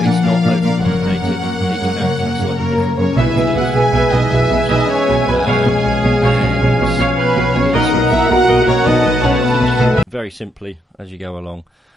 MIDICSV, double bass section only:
0, 0, Header, 1, 2, 480
1, 0, Start_track
1, 0, Tempo, 390371
1, 1021, Time_signature, 12, 3, 24, 8
1, 4385, Tempo, 377358
1, 12606, End_track
2, 0, Start_track
2, 0, Title_t, "Double bass section"
2, 0, Program_c, 0, 48
2, 1010, Note_on_c, 0, 30, 41
2, 1240, Note_off_c, 0, 30, 0
2, 3887, Note_on_c, 0, 35, 53
2, 3985, Note_off_c, 0, 35, 0
2, 4123, Note_on_c, 0, 35, 40
2, 4221, Note_off_c, 0, 35, 0
2, 4362, Note_on_c, 0, 35, 42
2, 4463, Note_off_c, 0, 35, 0
2, 4604, Note_on_c, 0, 35, 43
2, 4705, Note_off_c, 0, 35, 0
2, 4849, Note_on_c, 0, 35, 56
2, 4948, Note_off_c, 0, 35, 0
2, 5094, Note_on_c, 0, 35, 48
2, 5192, Note_off_c, 0, 35, 0
2, 5337, Note_on_c, 0, 35, 41
2, 5435, Note_off_c, 0, 35, 0
2, 5574, Note_on_c, 0, 35, 45
2, 5674, Note_off_c, 0, 35, 0
2, 5825, Note_on_c, 0, 35, 64
2, 5923, Note_off_c, 0, 35, 0
2, 6325, Note_on_c, 0, 35, 44
2, 6420, Note_off_c, 0, 35, 0
2, 6571, Note_on_c, 0, 35, 47
2, 6664, Note_off_c, 0, 35, 0
2, 6809, Note_on_c, 0, 35, 57
2, 6903, Note_off_c, 0, 35, 0
2, 7051, Note_on_c, 0, 35, 42
2, 7145, Note_off_c, 0, 35, 0
2, 7291, Note_on_c, 0, 35, 48
2, 7386, Note_off_c, 0, 35, 0
2, 7536, Note_on_c, 0, 35, 45
2, 7630, Note_off_c, 0, 35, 0
2, 7768, Note_on_c, 0, 35, 65
2, 7864, Note_off_c, 0, 35, 0
2, 8016, Note_on_c, 0, 35, 51
2, 8111, Note_off_c, 0, 35, 0
2, 8255, Note_on_c, 0, 35, 43
2, 8350, Note_off_c, 0, 35, 0
2, 8502, Note_on_c, 0, 35, 55
2, 8597, Note_off_c, 0, 35, 0
2, 8743, Note_on_c, 0, 35, 67
2, 8838, Note_off_c, 0, 35, 0
2, 9235, Note_on_c, 0, 35, 51
2, 9327, Note_off_c, 0, 35, 0
2, 9460, Note_on_c, 0, 35, 52
2, 9554, Note_off_c, 0, 35, 0
2, 9708, Note_on_c, 0, 35, 64
2, 9800, Note_off_c, 0, 35, 0
2, 9945, Note_on_c, 0, 35, 50
2, 10038, Note_off_c, 0, 35, 0
2, 10183, Note_on_c, 0, 35, 56
2, 10276, Note_off_c, 0, 35, 0
2, 10405, Note_on_c, 0, 35, 50
2, 10501, Note_off_c, 0, 35, 0
2, 10649, Note_on_c, 0, 35, 70
2, 10743, Note_off_c, 0, 35, 0
2, 10884, Note_on_c, 0, 35, 57
2, 10979, Note_off_c, 0, 35, 0
2, 11120, Note_on_c, 0, 35, 49
2, 11215, Note_off_c, 0, 35, 0
2, 11360, Note_on_c, 0, 35, 58
2, 11454, Note_off_c, 0, 35, 0
2, 11589, Note_on_c, 0, 35, 80
2, 11685, Note_off_c, 0, 35, 0
2, 12066, Note_on_c, 0, 35, 54
2, 12161, Note_off_c, 0, 35, 0
2, 12296, Note_on_c, 0, 35, 62
2, 12393, Note_off_c, 0, 35, 0
2, 12528, Note_on_c, 0, 35, 73
2, 12606, Note_off_c, 0, 35, 0
2, 12606, End_track
0, 0, End_of_file